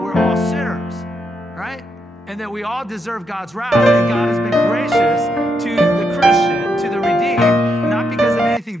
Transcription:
0.00 0.14 G2 medium
0.00 0.17 A#3 medium
0.00 0.21 C4 medium
0.00 0.22 D4 soft
0.00 0.22 A#4 soft
0.00 0.22 A#5 soft
0.14 3.68 F2 medium
0.14 3.33 A3 medium
0.14 3.69 F4 soft
0.14 3.69 C5 soft
0.14 3.70 F5 soft
3.72 7.36 A#2 medium
3.72 3.80 D5 loud
3.82 3.89 C5 medium
3.82 4.53 D5 medium
4.15 4.79 F4 medium
4.52 5.19 D4 medium
4.52 4.93 D#5 medium
4.92 5.63 A#4 medium
4.92 5.79 F5 medium
5.37 6.07 D4 medium
5.78 6.49 F3 medium
5.78 6.23 D5 medium
6.22 6.90 F4 medium
6.22 7.04 G5 loud
6.66 7.06 G4 medium
7.03 7.45 F4 medium
7.03 7.44 F5 medium
7.37 8.57 A#2 medium
7.42 8.20 D#5 medium
7.83 8.45 D#4 medium
8.19 8.57 A#3 medium
8.19 8.39 D5 medium
8.39 8.57 F5 medium

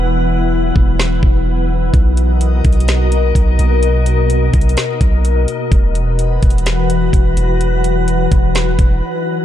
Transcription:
0.00 0.72 E1 loud
0.00 1.90 E3 medium
0.00 1.90 F#3 medium
0.00 3.79 B3 medium
0.00 1.90 E4 medium
0.00 1.90 B4 medium
0.00 1.90 F#5 medium
0.76 1.21 E1 loud
0.76 kick medium
0.99 snare loud
1.23 1.91 E1 loud
1.23 kick loud
1.94 2.62 B1 loud
1.94 5.68 B2 medium
1.94 5.68 A#3 medium
1.94 5.68 D#4 medium
1.94 5.68 F#4 medium
1.94 5.68 A#4 medium
1.94 5.68 D#5 medium
1.94 kick loud
1.94 closed hi-hat medium
2.17 closed hi-hat medium
2.41 closed hi-hat medium
2.64 3.33 B1 loud
2.64 kick medium
2.64 closed hi-hat medium
2.72 closed hi-hat medium
2.80 closed hi-hat medium
2.88 snare loud
2.88 closed hi-hat medium
3.12 closed hi-hat medium
3.35 3.58 B1 loud
3.35 kick medium
3.35 closed hi-hat medium
3.59 4.50 B1 loud
3.59 closed hi-hat medium
3.83 5.70 A#4 medium
3.83 closed hi-hat medium
4.06 closed hi-hat medium
4.30 closed hi-hat medium
4.53 4.76 B1 loud
4.53 kick medium
4.53 closed hi-hat medium
4.61 closed hi-hat medium
4.69 closed hi-hat medium
4.77 snare loud
4.77 closed hi-hat medium
5.01 5.46 B1 loud
5.01 kick medium
5.01 closed hi-hat medium
5.25 closed hi-hat medium
5.48 closed hi-hat medium
5.71 6.40 E1 loud
5.71 9.44 E3 medium
5.71 9.44 F#3 medium
5.71 7.59 E4 medium
5.71 9.44 F#4 medium
5.71 9.44 B4 medium
5.71 9.44 F#5 medium
5.71 kick loud
5.71 closed hi-hat medium
5.95 closed hi-hat medium
6.19 closed hi-hat medium
6.42 7.11 E1 loud
6.42 kick medium
6.42 closed hi-hat medium
6.50 closed hi-hat medium
6.58 closed hi-hat medium
6.66 snare loud
6.66 closed hi-hat medium
6.90 closed hi-hat medium
7.13 7.36 E1 loud
7.13 kick medium
7.13 closed hi-hat medium
7.37 8.28 E1 loud
7.37 closed hi-hat medium
7.61 9.44 D#4 medium
7.61 closed hi-hat medium
7.84 closed hi-hat medium
8.08 closed hi-hat medium
8.32 8.77 E1 loud
8.32 kick medium
8.32 closed hi-hat medium
8.55 snare loud
8.55 closed hi-hat medium
8.79 9.01 E1 loud
8.79 kick medium
8.79 closed hi-hat medium

